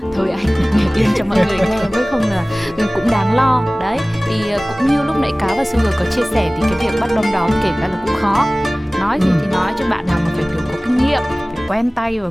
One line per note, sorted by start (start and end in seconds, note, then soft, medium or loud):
0.00 0.15 D2 medium
0.00 0.14 A3 medium
0.00 0.14 C4 soft
0.00 0.42 C4 medium
0.00 0.15 D4 soft
0.00 0.15 F4 soft
0.00 0.42 A4 medium
0.15 0.62 C4 medium
0.15 0.63 D4 soft
0.15 0.63 F4 medium
0.44 1.03 D2 loud
0.44 1.01 A3 medium
0.44 0.53 C4 medium
0.44 0.53 A4 medium
0.55 0.62 C4 soft
0.55 0.61 A4 medium
0.63 0.69 C4 medium
0.63 0.69 A4 medium
0.71 0.77 C4 medium
0.71 1.02 C4 medium
0.71 1.03 D4 medium
0.71 1.03 F4 medium
0.71 0.77 A4 medium
0.78 0.84 C4 medium
0.78 0.84 A4 medium
0.86 0.90 C4 medium
0.86 0.92 A4 medium
0.91 0.97 C4 medium
0.91 0.99 A4 medium
1.03 1.22 A#1 medium
1.03 1.26 C4 medium
1.03 1.27 D4 medium
1.03 1.14 E4 medium
1.03 1.27 F4 medium
1.03 1.13 C5 medium
1.32 1.88 A1 medium
1.32 1.89 A3 medium
1.32 1.41 E5 medium
1.36 1.41 A4 medium
1.43 1.49 G4 medium
1.43 1.48 E5 medium
1.49 1.56 G4 medium
1.49 1.56 E5 medium
1.58 1.63 G4 medium
1.58 1.64 E5 medium
1.62 1.90 E4 medium
1.62 1.70 G4 medium
1.62 1.91 A4 soft
1.62 1.91 C#5 soft
1.62 1.70 E5 medium
1.71 1.78 G4 medium
1.71 1.76 E5 medium
1.77 1.85 G4 medium
1.77 1.84 E5 medium
1.91 2.38 E4 medium
1.91 2.19 F4 medium
1.91 2.38 A4 medium
1.91 2.38 C#5 medium
1.91 2.21 D5 loud
2.20 2.58 A1 loud
2.20 2.77 E3 medium
2.20 2.75 E4 medium
2.20 2.76 C#5 loud
2.50 2.76 E4 medium
2.50 2.76 A4 medium
2.50 2.77 C#5 medium
2.77 2.98 A1 medium
2.77 3.25 E4 medium
2.77 3.25 A4 soft
2.77 3.25 C#5 medium
2.77 3.08 D5 medium
2.81 3.07 F4 medium
3.06 3.65 A1 loud
3.06 3.64 E3 medium
3.06 3.92 E5 loud
3.11 3.93 A4 medium
3.37 3.65 E4 soft
3.37 3.65 A4 soft
3.37 3.65 C#5 medium
3.66 4.13 E4 soft
3.66 4.14 A4 soft
3.66 4.14 C#5 medium
3.94 4.35 A1 loud
3.94 4.52 E3 medium
3.94 4.03 E4 medium
3.98 4.03 C#5 loud
4.04 4.12 E4 soft
4.04 4.11 C#5 medium
4.14 4.19 E4 medium
4.14 4.20 C#5 medium
4.22 4.27 E4 medium
4.22 4.24 C#5 medium
4.26 4.53 E4 medium
4.26 4.34 E4 medium
4.26 4.54 A4 soft
4.26 4.33 C#5 medium
4.26 4.55 C#5 medium
4.34 4.42 E4 medium
4.34 4.41 C#5 medium
4.42 4.49 E4 medium
4.42 4.49 C#5 medium
4.54 4.75 A1 medium
4.54 4.78 E4 medium
4.54 4.79 A4 soft
4.54 4.79 C#5 medium
4.54 4.77 E5 medium
4.59 4.78 G4 medium
4.78 4.84 C#5 medium
4.78 4.85 A5 medium
4.84 5.43 D2 loud
4.84 5.42 D3 medium
4.84 5.42 D5 medium
4.89 5.48 G5 medium
5.14 5.42 D4 soft
5.14 5.42 F4 soft
5.14 5.42 A4 soft
5.43 5.90 D4 soft
5.43 5.91 F4 soft
5.43 5.91 A4 medium
5.48 5.74 A4 loud
5.48 5.76 F5 loud
5.74 6.12 D2 loud
5.74 6.30 A3 medium
5.74 5.82 F4 medium
5.79 5.83 D5 medium
5.84 5.89 F4 medium
5.84 5.90 D5 medium
5.91 5.97 F4 medium
5.91 5.96 D5 medium
5.98 6.03 F4 medium
5.98 6.04 D5 medium
6.02 6.30 D4 medium
6.02 6.30 F4 soft
6.02 6.09 F4 medium
6.02 6.30 A4 medium
6.02 6.11 D5 medium
6.11 6.15 F4 medium
6.11 6.19 D5 medium
6.17 6.24 F4 medium
6.21 6.27 D5 medium
6.31 6.51 D2 medium
6.31 6.78 D4 soft
6.31 6.78 F4 soft
6.31 6.78 A4 medium
6.31 6.59 A4 medium
6.36 6.61 F5 medium
6.60 7.17 D2 loud
6.60 7.17 A3 medium
6.60 6.68 D5 loud
6.60 6.69 G5 medium
6.70 6.76 A#4 medium
6.70 6.77 G5 medium
6.78 6.83 A#4 medium
6.78 6.85 G5 loud
6.84 6.91 A#4 medium
6.89 7.17 D4 soft
6.89 7.18 F4 soft
6.89 7.17 A4 medium
6.89 6.98 A#4 medium
6.89 6.93 G5 medium
6.97 7.00 G5 medium
7.03 7.07 A#4 medium
7.03 7.08 G5 medium
7.09 7.14 A#4 medium
7.09 7.14 G5 medium
7.18 7.65 D4 medium
7.18 7.66 F4 soft
7.18 7.65 A4 medium
7.23 7.48 A4 loud
7.23 7.48 F5 loud
7.47 7.86 D2 loud
7.47 8.04 A3 medium
7.47 8.04 A4 medium
7.51 8.04 D4 medium
7.77 8.04 D4 medium
7.77 8.05 F4 medium
7.77 8.05 A4 medium
8.05 8.25 D2 medium
8.05 8.52 D4 medium
8.05 8.53 F4 medium
8.05 8.52 A4 medium
8.05 8.33 C5 medium
8.09 8.34 E4 medium
8.33 8.91 D2 loud
8.33 8.91 D3 medium
8.33 8.63 A4 medium
8.33 8.62 E5 loud
8.63 8.92 D4 medium
8.63 8.92 F4 soft
8.63 8.74 F4 medium
8.63 8.93 A4 medium
8.63 8.72 D5 loud
8.92 9.40 D4 medium
8.92 9.02 E4 medium
8.92 9.40 F4 medium
8.92 9.41 A4 medium
8.92 9.00 C5 medium
9.21 9.60 D2 loud
9.21 9.79 A3 medium
9.21 9.50 F4 medium
9.21 9.49 D5 medium
9.50 9.77 D4 medium
9.50 9.80 D4 medium
9.50 9.78 F4 soft
9.50 9.78 A4 medium
9.50 9.79 A#4 medium
9.78 9.99 D2 medium
9.78 10.27 D4 soft
9.78 10.27 F4 soft
9.78 10.27 A4 medium
9.78 9.89 C5 medium
9.84 9.91 E4 medium
10.07 10.66 D2 loud
10.07 10.66 F3 medium
10.07 10.17 F4 medium
10.07 10.16 D5 medium
10.17 10.25 F4 soft
10.17 10.24 D5 medium
10.25 10.33 F4 medium
10.25 10.32 D5 medium
10.35 10.66 D4 soft
10.35 10.41 F4 medium
10.35 10.67 F4 soft
10.35 10.68 A4 soft
10.35 10.40 D5 medium
10.41 10.48 F4 medium
10.41 10.47 D5 medium
10.49 10.55 F4 soft
10.49 10.55 D5 medium
10.58 10.63 F4 soft
10.58 10.63 D5 medium
10.65 11.16 D4 soft
10.65 10.71 F4 soft
10.65 11.16 F4 soft
10.65 11.17 A4 medium
10.65 10.71 D5 soft
10.72 10.77 F4 medium
10.72 10.76 D5 medium
10.78 10.84 D5 soft
10.82 10.86 F4 soft
10.82 10.90 D5 soft
10.89 10.94 F4 soft
10.89 10.98 D5 soft
10.96 11.37 D2 medium
10.96 11.55 A3 medium
10.96 11.00 F4 soft
10.96 11.54 A4 medium
11.01 11.07 F4 soft
11.01 11.06 D5 medium
11.08 11.15 F4 soft
11.08 11.14 D5 soft
11.17 11.21 F4 soft
11.17 11.23 D5 medium
11.22 11.29 F4 soft
11.22 11.30 D5 medium
11.29 11.56 D4 medium
11.29 11.56 F4 medium
11.29 11.35 F4 medium
11.29 11.57 A4 medium
11.29 11.37 D5 medium
11.36 11.43 F4 medium
11.36 11.45 D5 medium
11.56 11.69 D2 medium
11.56 11.69 D4 medium
11.56 11.69 E4 medium
11.56 11.69 F4 soft
11.56 11.69 A4 medium
11.56 11.69 C5 medium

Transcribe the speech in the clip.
Thôi anh để yên cho mọi người nghe với không là cũng đáng lo. Đấy thì ờ, cũng như lúc nãy cáo và sugar có chia sẻ thì cái việc bắt đom đóm kể ra là cũng khó. Nói gì Ừ. thì nói chứ bạn nào mà phải kiểu có kinh nghiệm phải quen tay và